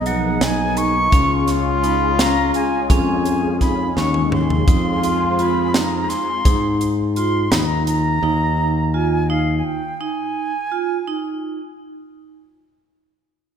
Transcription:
0.00 0.38 B1 medium
0.00 1.09 A#3 medium
0.00 1.09 B3 medium
0.00 1.09 D#4 medium
0.00 1.14 D#4 medium
0.00 1.09 G#4 medium
0.06 0.31 F3 medium
0.06 0.44 F#5 medium
0.06 closed hi-hat medium
0.41 1.08 B1 medium
0.41 0.91 D#4 medium
0.41 0.79 G#5 loud
0.41 snare loud
0.41 closed hi-hat medium
0.77 1.57 C#6 loud
0.77 closed hi-hat medium
1.12 2.50 C#2 loud
1.12 4.64 G#3 medium
1.12 1.62 C#4 medium
1.12 4.64 C#4 medium
1.12 4.32 F4 loud
1.12 4.64 F4 medium
1.12 4.64 G#4 medium
1.12 kick loud
1.12 closed hi-hat medium
1.48 snare soft
1.48 closed hi-hat medium
1.83 2.08 D#4 medium
1.83 2.16 B5 medium
1.83 closed hi-hat medium
2.19 2.68 C#4 medium
2.19 2.52 A#5 loud
2.19 snare loud
2.19 closed hi-hat medium
2.54 2.88 G#5 medium
2.54 closed hi-hat medium
2.90 3.92 F2 loud
2.90 3.39 C#4 medium
2.90 3.57 G#5 medium
2.90 kick loud
2.90 closed hi-hat medium
3.25 closed hi-hat medium
3.61 3.86 D#4 medium
3.61 3.94 B5 medium
3.61 kick medium
3.61 snare soft
3.61 closed hi-hat medium
3.97 4.63 D#2 medium
3.97 4.46 C#4 medium
3.97 4.30 C#6 medium
3.97 snare medium
4.14 high tom medium
4.32 5.34 C6 loud
4.32 mid tom medium
4.50 floor tom medium
4.67 6.05 F2 loud
4.67 6.41 G#3 medium
4.67 6.41 C4 medium
4.67 5.17 D#4 medium
4.67 6.41 F4 medium
4.67 6.41 F4 loud
4.67 6.41 G#4 medium
4.67 kick loud
4.67 closed hi-hat medium
5.03 closed hi-hat medium
5.39 5.64 F4 medium
5.39 5.76 B5 medium
5.39 closed hi-hat soft
5.74 6.24 D#4 medium
5.74 6.11 A#5 medium
5.74 snare loud
5.74 closed hi-hat medium
6.09 6.89 C6 loud
6.09 snare soft
6.09 closed hi-hat medium
6.45 7.48 G#2 medium
6.45 6.94 D#4 medium
6.45 kick loud
6.45 closed hi-hat medium
6.81 closed hi-hat medium
7.16 7.41 F4 medium
7.16 7.53 C6 medium
7.16 closed hi-hat medium
7.51 8.19 D#2 medium
7.51 8.01 D#4 medium
7.51 7.59 A#5 medium
7.51 snare loud
7.51 closed hi-hat medium
7.58 7.66 B5 medium
7.65 7.86 A#5 loud
7.87 8.96 A#5 medium
7.87 closed hi-hat medium
8.23 9.61 D#2 loud
8.23 8.72 D#4 medium
8.94 9.18 F4 medium
8.94 9.31 G#5 medium
9.30 9.79 D#4 medium
9.30 9.58 F5 medium
9.58 9.66 G#5 medium
9.65 10.02 G5 medium
10.00 10.50 D#4 medium
10.00 11.42 G#5 medium
10.72 10.96 F4 medium
11.08 11.56 D#4 medium

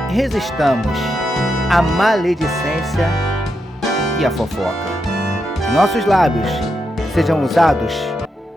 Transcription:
0.00 0.28 C2 medium
0.00 0.11 E3 loud
0.00 0.11 G3 loud
0.00 0.10 B3 loud
0.00 0.11 A4 loud
0.00 0.11 E5 medium
0.00 0.11 G5 loud
0.00 0.11 B5 loud
0.30 0.50 E2 loud
0.30 0.79 C3 medium
0.30 0.80 E3 medium
0.30 0.80 A3 medium
0.30 0.81 G4 medium
0.30 0.80 C5 medium
0.30 0.80 E5 loud
0.30 0.81 A5 loud
0.30 kick soft
0.30 hi-hat pedal medium
0.30 ride medium
0.48 0.65 C2 medium
0.66 0.82 A1 medium
0.66 ride medium
0.83 1.17 D2 loud
0.83 1.72 C3 loud
0.83 1.72 F#3 loud
0.83 1.72 B3 loud
0.83 1.74 A4 loud
0.83 1.74 F#5 loud
0.83 kick soft
0.83 ride medium
0.87 1.74 E5 loud
0.87 1.74 B5 loud
1.18 1.84 C3 loud
1.18 1.84 F#3 loud
1.18 1.84 E4 medium
1.18 1.84 B4 loud
1.18 muted upright bass stroke medium
1.36 1.87 C2 loud
1.36 kick soft
1.36 hi-hat pedal medium
1.36 ride medium
1.72 2.22 C3 loud
1.72 2.22 F#3 medium
1.72 2.22 B3 medium
1.72 2.23 A4 loud
1.72 2.23 E5 medium
1.72 2.23 F#5 medium
1.72 2.23 B5 loud
1.72 ride medium
1.88 2.40 E2 medium
1.88 kick soft
1.88 ride medium
2.41 2.92 D2 loud
2.41 2.90 C3 medium
2.41 2.90 F#3 loud
2.41 2.90 A3 loud
2.41 2.90 F#4 loud
2.41 2.90 C5 loud
2.41 2.90 E5 loud
2.41 2.90 A5 loud
2.41 kick soft
2.41 hi-hat pedal medium
2.41 ride medium
2.78 ride medium
2.94 3.45 G1 loud
2.94 3.46 B3 loud
2.94 3.46 D4 loud
2.94 3.46 F4 loud
2.94 3.46 G4 medium
2.94 3.47 B4 loud
2.94 3.47 D5 loud
2.94 3.47 G5 loud
2.94 kick soft
2.94 ride medium
3.46 3.80 B1 loud
3.46 kick soft
3.46 hi-hat pedal soft
3.46 ride medium
3.82 4.32 B3 loud
3.82 4.32 D4 loud
3.82 4.32 F4 loud
3.82 4.32 G4 loud
3.82 4.32 B4 loud
3.82 4.32 D5 loud
3.82 4.31 G5 loud
3.82 muted upright bass stroke soft
3.82 snare medium
3.82 ride medium
3.98 4.49 D2 medium
4.35 snare medium
4.51 5.02 F2 medium
4.51 5.01 B3 medium
4.51 5.01 D4 medium
4.51 5.01 F4 medium
4.51 5.01 A4 medium
4.51 5.00 B4 medium
4.51 5.01 F5 loud
4.51 kick soft
4.51 hi-hat pedal medium
4.51 ride medium
4.85 4.97 F3 loud
4.85 4.97 B3 medium
4.85 4.97 E4 medium
4.85 4.97 A4 loud
4.85 ride medium
5.04 5.37 G2 loud
5.04 5.41 D3 loud
5.04 5.41 F3 medium
5.04 5.41 A3 medium
5.04 5.41 F4 loud
5.04 5.41 B4 loud
5.04 5.41 D5 loud
5.04 5.41 A5 loud
5.04 kick soft
5.04 ride medium
5.40 5.56 B3 medium
5.40 5.56 D4 medium
5.40 5.57 F4 medium
5.40 5.56 A4 medium
5.40 5.56 B4 medium
5.40 5.56 F5 medium
5.40 muted upright bass stroke soft
5.56 5.90 E2 loud
5.56 6.06 B3 medium
5.56 6.06 D4 medium
5.56 6.06 G4 medium
5.56 6.07 D5 loud
5.56 6.07 G5 loud
5.56 kick soft
5.56 hi-hat pedal medium
5.56 ride medium
5.60 6.07 F4 medium
5.60 6.07 B4 medium
5.92 muted upright bass stroke soft
6.09 6.60 D2 medium
6.09 6.98 A3 medium
6.09 6.99 C4 medium
6.09 7.00 E4 medium
6.09 6.99 F#4 medium
6.09 7.00 C5 medium
6.09 6.99 F#5 loud
6.09 snare medium
6.13 7.00 A4 medium
6.26 mid tom medium
6.43 6.56 F#3 loud
6.43 6.56 C4 loud
6.43 6.56 E4 medium
6.43 6.56 B4 loud
6.43 mid tom medium
6.61 7.12 A2 loud
6.61 snare medium
6.61 hi-hat pedal medium
6.97 7.64 G2 loud
6.97 7.64 F3 loud
6.97 7.63 B3 medium
6.97 7.64 E4 loud
6.97 7.64 A4 loud
6.97 kick loud
6.97 crash loud
7.14 7.65 G2 medium
7.14 7.49 F3 medium
7.14 7.48 B3 medium
7.14 7.48 D4 medium
7.14 7.48 A4 medium
7.14 kick soft
7.50 8.17 A3 medium
7.50 8.17 D4 medium
7.50 8.17 F4 medium
7.50 8.17 B4 medium
7.50 snare medium
7.50 ride medium
7.66 8.18 D2 medium
7.66 hi-hat pedal medium
8.19 8.25 B1 medium
8.19 8.25 B3 medium
8.19 8.25 F4 medium
8.19 8.25 A4 medium
8.19 8.25 D5 medium
8.19 kick soft
8.19 ride medium

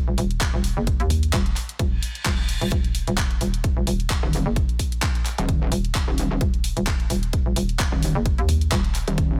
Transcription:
0.08 0.16 D#1 medium
0.18 0.52 D#1 loud
0.18 open hi-hat loud
0.31 closed hi-hat soft
0.41 kick loud
0.41 clap loud
0.41 closed hi-hat medium
0.54 0.75 D#1 loud
0.64 open hi-hat loud
0.77 0.98 F#1 loud
0.87 kick loud
0.87 closed hi-hat medium
1.00 1.32 D#2 loud
1.00 closed hi-hat soft
1.10 kick medium
1.10 open hi-hat loud
1.23 closed hi-hat medium
1.33 1.55 D#1 loud
1.33 kick loud
1.33 clap loud
1.33 closed hi-hat medium
1.46 closed hi-hat soft
1.56 clap soft
1.56 open hi-hat loud
1.69 closed hi-hat medium
1.79 2.01 D#1 loud
1.79 kick loud
1.79 closed hi-hat medium
1.79 reverse cymbal medium
2.03 open hi-hat loud
2.15 closed hi-hat soft
2.26 2.59 D#1 loud
2.26 kick loud
2.26 clap loud
2.26 closed hi-hat medium
2.49 open hi-hat loud
2.61 2.70 D#1 loud
2.61 closed hi-hat soft
2.72 3.06 D#1 loud
2.72 kick loud
2.72 closed hi-hat medium
2.84 closed hi-hat soft
2.95 open hi-hat loud
3.07 3.39 D#1 loud
3.07 closed hi-hat medium
3.18 kick loud
3.18 clap loud
3.18 closed hi-hat medium
3.31 closed hi-hat soft
3.41 3.75 D#1 medium
3.41 open hi-hat loud
3.54 closed hi-hat medium
3.64 kick loud
3.64 closed hi-hat medium
3.77 3.85 D#1 medium
3.87 4.21 D#1 loud
3.87 open hi-hat loud
4.00 closed hi-hat soft
4.10 kick loud
4.10 clap loud
4.10 closed hi-hat medium
4.23 4.44 D#1 medium
4.33 open hi-hat loud
4.46 4.67 F#1 medium
4.56 kick loud
4.56 closed hi-hat medium
4.69 closed hi-hat soft
4.79 kick medium
4.79 open hi-hat loud
4.92 closed hi-hat medium
5.02 kick loud
5.02 clap loud
5.02 closed hi-hat medium
5.15 closed hi-hat soft
5.26 clap soft
5.26 open hi-hat loud
5.38 5.70 D#1 loud
5.38 closed hi-hat medium
5.49 kick loud
5.49 closed hi-hat medium
5.72 6.06 D#1 loud
5.72 open hi-hat loud
5.85 closed hi-hat soft
5.95 kick loud
5.95 clap loud
5.95 closed hi-hat medium
6.08 6.29 D#1 loud
6.18 open hi-hat loud
6.31 6.39 D#1 loud
6.41 6.75 D#1 loud
6.41 kick loud
6.41 closed hi-hat medium
6.54 closed hi-hat soft
6.64 open hi-hat loud
6.77 7.09 D#1 loud
6.77 closed hi-hat medium
6.87 kick loud
6.87 clap loud
6.87 closed hi-hat medium
7.00 closed hi-hat soft
7.10 7.44 D#1 loud
7.10 open hi-hat loud
7.23 closed hi-hat soft
7.33 kick loud
7.33 closed hi-hat medium
7.46 7.55 D#1 medium
7.56 7.90 D#1 loud
7.56 open hi-hat loud
7.69 closed hi-hat soft
7.79 kick loud
7.79 clap loud
7.79 closed hi-hat medium
7.92 8.13 D#1 medium
8.03 open hi-hat loud
8.15 8.36 F#1 loud
8.26 kick loud
8.26 closed hi-hat medium
8.38 8.70 D#2 loud
8.38 closed hi-hat soft
8.49 kick medium
8.49 open hi-hat loud
8.61 closed hi-hat soft
8.72 9.06 D#1 loud
8.72 kick loud
8.72 clap loud
8.72 closed hi-hat medium
8.85 closed hi-hat soft
8.95 clap soft
8.95 open hi-hat loud
9.08 9.39 D#1 loud
9.08 closed hi-hat medium
9.18 kick loud
9.18 closed hi-hat medium

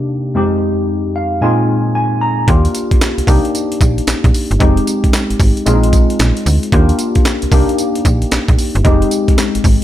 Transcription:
0.00 0.32 C3 medium
0.00 0.32 A#3 medium
0.00 0.33 D4 medium
0.00 0.33 D#4 medium
0.00 0.33 G4 medium
0.34 1.39 F2 medium
0.34 1.39 G#3 medium
0.34 1.39 C4 medium
0.34 1.40 D#4 medium
0.34 1.40 G4 medium
1.16 1.40 F5 medium
1.41 2.45 A#2 medium
1.41 2.46 G#3 medium
1.41 2.46 C4 medium
1.41 2.46 D#4 medium
1.41 2.46 F4 medium
1.41 1.91 G#5 medium
1.95 2.20 G#5 medium
2.21 2.46 A#5 medium
2.48 2.68 D#2 loud
2.48 3.25 A#3 medium
2.48 3.27 D4 medium
2.48 3.28 F4 medium
2.48 3.28 G4 medium
2.48 kick loud
2.48 closed hi-hat medium
2.65 closed hi-hat medium
2.75 closed hi-hat medium
2.75 tambourine medium
2.91 2.95 C2 soft
2.91 kick medium
2.91 closed hi-hat medium
3.01 snare loud
3.01 clap medium
3.01 closed hi-hat medium
3.01 tambourine loud
3.18 3.22 C2 medium
3.18 closed hi-hat medium
3.27 3.40 C2 loud
3.27 4.57 A#3 medium
3.27 4.58 D4 medium
3.27 4.58 D#4 medium
3.27 4.58 G4 medium
3.27 kick loud
3.27 open hi-hat medium
3.27 tambourine medium
3.45 closed hi-hat medium
3.55 closed hi-hat medium
3.55 tambourine medium
3.72 closed hi-hat medium
3.81 4.00 A#1 loud
3.81 kick loud
3.81 closed hi-hat medium
3.81 tambourine medium
3.98 closed hi-hat medium
4.07 4.14 A#1 soft
4.07 snare loud
4.07 clap medium
4.07 closed hi-hat medium
4.07 tambourine medium
4.24 4.31 A#1 loud
4.24 kick medium
4.24 closed hi-hat soft
4.34 open hi-hat medium
4.34 tambourine medium
4.51 4.58 G1 medium
4.51 closed hi-hat medium
4.59 4.80 F1 loud
4.59 5.64 G#3 medium
4.59 5.64 C4 medium
4.59 5.65 D#4 medium
4.59 5.65 G4 medium
4.59 kick loud
4.59 closed hi-hat medium
4.77 closed hi-hat medium
4.87 closed hi-hat medium
4.87 tambourine medium
5.04 5.08 G#1 soft
5.04 kick medium
5.04 closed hi-hat medium
5.13 snare loud
5.13 clap medium
5.13 closed hi-hat medium
5.13 tambourine loud
5.30 5.34 G#1 medium
5.30 closed hi-hat medium
5.40 5.52 G#1 loud
5.40 kick loud
5.40 open hi-hat medium
5.40 tambourine medium
5.57 closed hi-hat medium
5.66 6.06 A#1 loud
5.66 6.70 G#3 medium
5.66 6.70 C4 medium
5.66 5.75 D4 medium
5.66 6.71 F4 medium
5.66 closed hi-hat medium
5.66 tambourine medium
5.74 6.74 D#4 medium
5.83 closed hi-hat medium
5.93 kick loud
5.93 closed hi-hat medium
5.93 tambourine medium
6.10 closed hi-hat medium
6.19 6.32 A#1 loud
6.19 snare loud
6.19 clap medium
6.19 closed hi-hat medium
6.19 tambourine medium
6.37 closed hi-hat medium
6.46 6.59 D2 medium
6.46 open hi-hat medium
6.46 tambourine medium
6.63 closed hi-hat medium
6.72 6.92 D#2 loud
6.72 7.50 A#3 medium
6.72 7.51 D4 medium
6.72 7.53 F4 medium
6.72 7.53 G4 medium
6.72 kick loud
6.72 closed hi-hat medium
6.89 closed hi-hat medium
6.99 closed hi-hat medium
6.99 tambourine medium
7.15 7.20 C2 soft
7.15 kick medium
7.15 closed hi-hat medium
7.25 snare loud
7.25 clap medium
7.25 closed hi-hat medium
7.25 tambourine loud
7.42 7.47 C2 medium
7.42 closed hi-hat medium
7.52 7.65 C2 medium
7.52 8.82 A#3 medium
7.52 8.82 D4 medium
7.52 8.83 D#4 medium
7.52 8.83 G4 medium
7.52 kick loud
7.52 open hi-hat medium
7.52 tambourine medium
7.69 closed hi-hat medium
7.78 closed hi-hat medium
7.78 tambourine medium
7.95 closed hi-hat medium
8.05 8.25 A#1 loud
8.05 kick loud
8.05 closed hi-hat medium
8.05 tambourine medium
8.22 closed hi-hat medium
8.32 8.39 A#1 soft
8.32 snare loud
8.32 clap medium
8.32 closed hi-hat medium
8.32 tambourine medium
8.48 8.56 A#1 loud
8.48 kick loud
8.48 closed hi-hat soft
8.58 open hi-hat medium
8.58 tambourine medium
8.75 8.82 G1 loud
8.75 closed hi-hat medium
8.84 9.05 F1 loud
8.84 9.84 G#3 medium
8.84 9.84 C4 medium
8.84 9.84 D#4 medium
8.84 9.84 G4 medium
8.84 kick loud
8.84 closed hi-hat medium
9.02 closed hi-hat medium
9.11 closed hi-hat medium
9.11 tambourine medium
9.28 9.32 G#1 soft
9.28 kick medium
9.28 closed hi-hat medium
9.38 snare loud
9.38 clap medium
9.38 closed hi-hat medium
9.38 tambourine loud
9.55 9.59 G#1 medium
9.55 closed hi-hat medium
9.64 9.77 G#1 medium
9.64 kick loud
9.64 open hi-hat medium
9.64 tambourine medium

